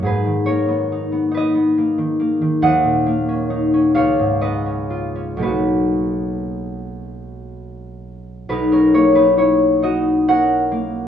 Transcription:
X:1
M:6/8
L:1/16
Q:3/8=45
K:B
V:1 name="Harp"
[GABd]2 [Ac]4 [Bd]6 | [df]6 [c^e]2 [Bd]4 | [FB]12 | [DB] [CA] [Ec] [DB] [Ec]2 [Fd]2 [Af]4 |]
V:2 name="Harp"
[G,,A,D] D, A, B, D B, D B, A, D, A, D, | D,, A,, A, C D C C,, G,, B, C ^E C | [B,,,A,CD]12 | B,,,2 A,2 C2 D2 C2 A,2 |]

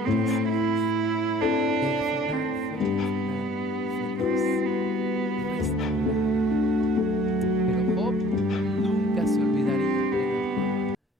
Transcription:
X:1
M:6/8
L:1/8
Q:3/8=44
K:Dmix
V:1 name="Viola"
z6 | z6 | F6 | G6 |]
V:2 name="Cello"
C E2 D2 C | B,3 C B,2 | A,3 F,3 | G, A,2 C B,2 |]
V:3 name="Felt piano"
A,,3 [CEA]3 | G,,3 [EFB]3 | D,, A, D A, F A, | G,, G, D G, G G, |]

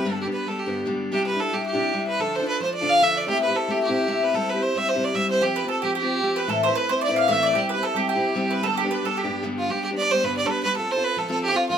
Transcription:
X:1
M:4/4
L:1/16
Q:"Swing" 1/4=224
K:Gmix
V:1 name="Fiddle"
A2 G2 B2 A2 G4 z4 | G2 B2 A2 G2 G6 B2 | A2 c2 B2 c2 d2 f2 e2 d2 | G2 B2 A2 G2 G6 B2 |
A2 B2 c2 e2 c2 d2 e2 c2 | G2 B2 A2 G2 G6 B2 | A2 c2 B2 c2 d2 f2 e2 d2 | G2 B2 A2 G2 G6 B2 |
A2 G2 B2 A2 G4 z2 F2 | G2 G2 d2 c2 B2 d3/2 A/2 B2 B2 | A2 c2 B2 A2 A2 G2 F2 F2 |]
V:2 name="Mandolin"
z16 | z16 | z16 | z16 |
z16 | G2 B2 A2 G2 G6 B2 | A2 c2 B2 c2 d2 f2 e2 d2 | G2 B2 A2 G2 G6 B2 |
A2 G2 B2 A2 G4 z4 | z16 | z16 |]
V:3 name="Steel-string acoustic guitar"
[G,,D,G,B,DG]3 [G,B,DG]3 [G,B,DG]3 [G,,D,G,B,DG]3 [G,,D,G,B,DG]4 | [C,G,DEG]3 [DEG]3 [G,DEG]3 [C,G,DEG]3 [C,G,DEG]4 | [D,F,DFA]3 [DFA]3 [F,DFA]3 [D,F,DFA]3 [D,F,DFA]4 | [C,A,CEG]3 [CEG]3 [A,CEG]3 [C,A,CEG]3 [C,A,CEG]4 |
[C,G,CEG]3 [CEG]3 [G,CEG]3 [C,G,CEG]3 [C,G,CEG]4 | [F,CFG]3 [CFG]3 [F,CFG]3 [F,CFG]3 [F,CFG]4 | [A,,E,A,CEB]3 [A,CEB]3 [A,CEB]3 [A,,E,A,CEB]3 [A,,E,A,CEB]4 | [C,G,CEG]3 [CEG]3 [G,CEG]3 [C,G,CEG]3 [C,G,CEG]4 |
[G,,D,G,B,DG]3 [G,B,DG]3 [G,B,DG]3 [G,,D,G,B,DG]3 [G,,D,G,B,DG]4 | [G,B,DG]3 [G,B,DG]3 [G,B,DG]2 [G,,D,G,B,DG]3 [G,B,DG]3 [G,B,DG]2 | [F,CFA]3 [CFA]3 [F,CFA]2 [F,CFA]3 [CFA]3 [F,CFA]2 |]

